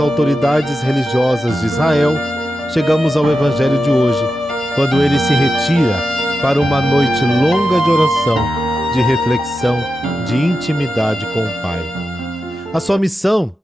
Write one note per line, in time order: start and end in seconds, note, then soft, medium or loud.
0.00 1.44 A#1 medium
0.00 0.32 A#3 soft
0.00 0.44 D5 medium
0.20 0.55 F4 soft
0.42 0.76 D5 soft
0.42 0.64 F5 medium
0.62 0.97 A#4 soft
0.62 1.49 G5 medium
0.85 1.19 D5 soft
1.06 1.40 A#4 medium
1.28 1.62 D5 soft
1.48 1.84 F2 medium
1.48 2.78 F5 medium
1.71 2.06 A#3 medium
1.93 2.28 F4 soft
2.16 2.50 D5 soft
2.37 2.71 A#4 soft
2.59 2.93 D5 soft
2.79 3.14 A#4 soft
2.79 3.21 D#5 medium
3.02 3.23 D5 soft
3.22 4.89 A#1 medium
3.22 4.51 D5 medium
3.45 3.79 A#3 soft
3.65 3.99 F4 soft
3.87 4.21 D5 medium
4.08 4.42 A#4 medium
4.29 4.63 D5 medium
4.50 4.84 A#4 medium
4.50 4.93 F5 medium
4.71 5.05 D5 medium
4.91 5.26 F2 medium
4.91 5.78 G5 loud
5.13 5.47 A#3 medium
5.35 5.68 F4 medium
5.55 5.89 D5 medium
5.76 6.10 A#4 medium
5.76 6.60 F5 loud
5.97 6.31 D5 medium
6.18 6.52 A#4 medium
6.39 6.60 D5 medium
6.60 8.32 G1 medium
6.60 7.53 G5 loud
6.83 7.20 A#3 medium
7.06 7.43 F4 medium
7.29 7.66 D5 medium
7.52 7.87 A#4 medium
7.52 8.38 C6 loud
7.75 8.08 F5 medium
7.96 8.28 A#4 medium
8.16 8.36 D5 medium
8.36 10.00 D#2 medium
8.36 9.59 A#5 medium
8.56 8.89 A#3 medium
8.76 9.09 G4 soft
8.98 9.31 C5 medium
9.18 9.52 A#4 soft
9.39 9.73 G5 soft
9.60 9.95 A#4 soft
9.60 10.06 G5 medium
9.82 10.04 C5 soft
10.03 11.89 F1 medium
10.03 11.90 F2 medium
10.03 12.98 F5 medium
10.27 10.64 D4 soft
10.50 10.88 F4 soft
10.75 11.12 A#4 soft
10.98 11.36 D5 soft
11.22 11.60 A#4 soft
11.45 11.84 D5 soft
11.70 11.94 A#4 soft
11.95 12.98 F2 soft
12.19 12.56 C4 soft
12.42 12.80 F4 soft
12.66 12.98 A4 soft
12.90 12.98 C5 soft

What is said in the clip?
autoridades religiosas de Israel, chegamos ao Evangelho de hoje, quando ele se retira para uma noite longa de oração, de reflexão, de intimidade com o Pai. A sua missão